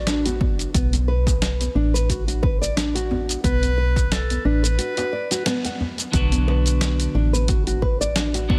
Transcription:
Already playing: A1 F#4
0.07 D4, snare, closed hi-hat, shaker
0.25 F#4, closed hi-hat, djembe tone, shaker
0.41 kick, djembe bass
0.59 closed hi-hat, djembe slap, shaker
0.74 B1 B3, kick, closed hi-hat, shaker
0.93 closed hi-hat, djembe tone, djembe bass, shaker
1.08 B4
1.27 kick, closed hi-hat, djembe slap, djembe tone, shaker
1.42 snare, closed hi-hat, shaker
1.61 closed hi-hat, djembe tone, shaker
1.75 A1 D4
1.94 B4, djembe tone, shaker
2.09 F#4, kick, closed hi-hat, shaker
2.28 F#4, closed hi-hat, shaker
2.43 B4, kick
2.62 D5, shaker
2.77 D4, snare, closed hi-hat, shaker
2.95 F#4, closed hi-hat, shaker
3.11 djembe tone, djembe bass
3.29 closed hi-hat, djembe slap, shaker
3.44 B1 B3 B4, kick, closed hi-hat, shaker
3.63 closed hi-hat, djembe tone, djembe bass, shaker
3.78 B4
3.96 kick, closed hi-hat, djembe slap, djembe tone, shaker
4.12 A4, snare, closed hi-hat, shaker
4.30 closed hi-hat, djembe tone, shaker
4.45 A1 D4 B4
4.63 B4, closed hi-hat, djembe tone, shaker
4.79 F#4, closed hi-hat, shaker
4.97 F#4, closed hi-hat, djembe slap, shaker
5.13 D5
5.31 F#4, snare, closed hi-hat, djembe slap, shaker
5.46 B3, snare, closed hi-hat, shaker
5.65 F#5, closed hi-hat, djembe tone, shaker
5.80 djembe bass
5.98 closed hi-hat, djembe slap, shaker
6.12 B1 D3 F#3 B3 D4, kick, closed hi-hat, shaker
6.16 F#4
6.32 closed hi-hat, djembe bass, shaker
6.48 B4, djembe slap
6.66 closed hi-hat, shaker
6.81 snare, closed hi-hat, shaker
7.00 closed hi-hat, shaker
7.15 A1 D4
7.33 B4, djembe tone, shaker
7.48 F#4, kick, closed hi-hat, djembe tone, shaker
7.67 F#4, closed hi-hat, shaker
7.82 B4, kick
8.01 D5, shaker
8.16 D4, snare, closed hi-hat, shaker
8.34 F#4, closed hi-hat, djembe slap, shaker
8.49 D3 F#3 B3 D4 F#4, kick, djembe bass

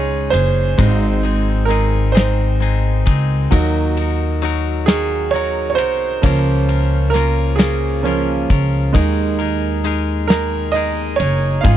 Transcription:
Already playing: C#2 G#3 C#4 D#4 G#4 C#5
0.30 F#1 D#4 G#4 C5, ride
0.35 C#4
0.78 G#1 G#2 D#3 G#3 C4 D#4 G#4, kick, ride
1.23 G#3 C4 D#4 G#4, ride
1.65 G#3 A#4
1.70 C4 D#4 G#4, ride
2.12 G#3 C4 D#4 G#4 C5
2.16 G#2 D#3, snare, ride
2.60 G#3 C4 D#4 G#4, ride
3.06 C#2 G#3 C4 D#4 G#4, kick, ride
3.51 D#2 D#3 F#3 A#3 D#4 F#4 A#4, kick, ride
3.97 D#4 F#4 A#4, ride
4.42 F#3 D#4 F#4 A#4, ride
4.86 F#3 D#4 F#4 G#4 A#4, snare, ride
4.90 D#3
5.31 F#3 D#4 C#5, ride
5.35 F#4 A#4
5.70 C#5
5.75 C2 A#4 C5, ride
5.80 D#4 F#4
6.22 C#2 C#3 F3 A#3 C#4 F4, kick, ride
6.26 A#4
6.69 C#4 F4 A#4, ride
7.10 A#4, ride
7.14 A#3 C#4 F4 A#4, snare
7.56 F4 G#4 A#4, snare, ride
7.60 C#3 A#3 C#4
8.03 F3 A#3 C#4 F4 A#4, ride
8.50 C#2 C#4 F4 A#4, kick, ride
8.93 D#2 D#3 G#3 A#3 D#4 G#4 A#4, kick, ride
9.39 D#4 G#4 A#4, ride
9.84 G#3 D#4 G#4 A#4, ride
10.28 D#3 G#3 D#4 G#4 A#4, snare, ride
10.72 G#3 D#4 D#5, ride
10.76 G#4 A#4
11.16 F#1 A#4 C#5, ride
11.21 D#4 G#4
11.61 G#2 G#3 C#4 F4 F5, kick, ride
11.65 G#1 C#3 G#3 C#4 F4 G#4

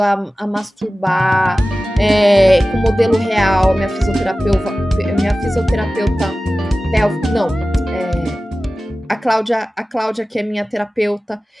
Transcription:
0.56 snare
0.81 high tom
1.07 G5, mid tom
1.20 mid tom
1.32 floor tom
1.45 floor tom
1.57 G1 G3 A3 A#3 D4 F4 A#5, muted clean electric guitar stroke, kick, crash
1.71 F4 A#4 D5
1.83 F4 A#4 F5, closed hi-hat
1.96 G1 G3 A#3 D4 F4 A4, muted clean electric guitar stroke, kick
2.09 F4 A#4 F5 A#5, snare, closed hi-hat
2.22 muted clean electric guitar stroke
2.34 A1 G3 A#3 D4 F4 A4, muted clean electric guitar stroke, closed hi-hat
2.48 F4 A#4 F5 G5
2.60 G3 A#3 D4 F4 A4 A#4 D5, kick, closed hi-hat
2.74 G1, muted clean electric guitar stroke
2.86 G2, muted clean electric guitar stroke, kick, closed hi-hat
2.99 G3 A#3 D4 F4 A4 A#4 D5
3.10 G2 F5, muted clean electric guitar stroke, snare, closed hi-hat
3.25 muted clean electric guitar stroke
3.37 G1 G3 A#3 D4 F4 A4 A#4 D5, closed hi-hat
3.51 F#1, muted clean electric guitar stroke
3.61 F1 G3 C4 D#4 F4 A4 D#5, muted clean electric guitar stroke, kick, closed hi-hat
3.76 G4 A4 D#5
3.89 G4 A4 F5, closed hi-hat
4.00 F1 G3 C4 D#4 F4 A4 F5, muted clean electric guitar stroke, kick
4.14 G4 A4 F5, snare, closed hi-hat
4.27 muted clean electric guitar stroke
4.38 G1 G3 C4 D#4 F4 G4 D#5, muted clean electric guitar stroke, closed hi-hat
4.53 G4 A4 F5, kick
4.65 G3 C4 D#4 F4 G4 A4 D#5, closed hi-hat
4.78 F1, muted clean electric guitar stroke
4.91 F2, muted clean electric guitar stroke, kick, closed hi-hat
5.04 G3 C4 D#4 F4 G4 A4 D#5
5.15 F2 G5, muted clean electric guitar stroke, snare, closed hi-hat
5.30 muted clean electric guitar stroke, kick
5.42 F1 G3 C4 D#4 F4 A4, closed hi-hat
5.54 E2 F5, muted clean electric guitar stroke, snare
5.68 D#2 G3 C4 D#4 F4 A#4 A#5, muted clean electric guitar stroke, kick, closed hi-hat
5.81 F4 G4 C5
5.94 F4 G4 D5, closed hi-hat
6.06 D#2 G3 C4 D#4 F4 A4, muted clean electric guitar stroke, kick
6.18 F4 G4 A#5, snare, closed hi-hat
6.22 D5
6.33 muted clean electric guitar stroke
6.45 F2 G3 C4 D#4 F4 A#4, muted clean electric guitar stroke, closed hi-hat
6.54 A5
6.59 F4 G4 D5
6.71 G3 C4 D#4 F4 G4 A#5, muted clean electric guitar stroke, kick, closed hi-hat
6.84 D#2, muted clean electric guitar stroke
6.97 D#3 F4 G4 C5, kick, closed hi-hat
7.09 G3 C4 D#4 F4 A#4, muted clean electric guitar stroke
7.22 D#2 F#3 C#4 D#4 F4 A#4 F#5, muted clean electric guitar stroke, snare, closed hi-hat
7.35 muted clean electric guitar stroke, snare
7.49 C#2 F#3 C#4 D#4 F4 A#4 F5, closed hi-hat
7.61 D#2, muted clean electric guitar stroke
7.74 D2 A3 C4 D4 F4 A4, muted clean electric guitar stroke, kick, closed hi-hat
7.87 F4 A4 C5
8.00 F4 A4 D5, closed hi-hat
8.13 D2 A3 C4 D4 F4 A4, muted clean electric guitar stroke, kick
8.25 F4 A4 D5, snare, closed hi-hat
8.39 muted clean electric guitar stroke
8.51 D#2 A3 C4 D4 F4 G4, muted clean electric guitar stroke, closed hi-hat
8.64 F4 A4 D5 D#5, kick
8.77 A3 C4 D4 F4 A4 C5, snare
8.90 D2, muted clean electric guitar stroke
9.02 D3, muted clean electric guitar stroke
9.15 A3 C4 D4 F4 A4 C5
9.28 D3, muted clean electric guitar stroke, mid tom
9.41 muted clean electric guitar stroke, mid tom
9.53 D2 A3 C4 D4 F4 A4, floor tom
9.66 D#2, muted clean electric guitar stroke, floor tom

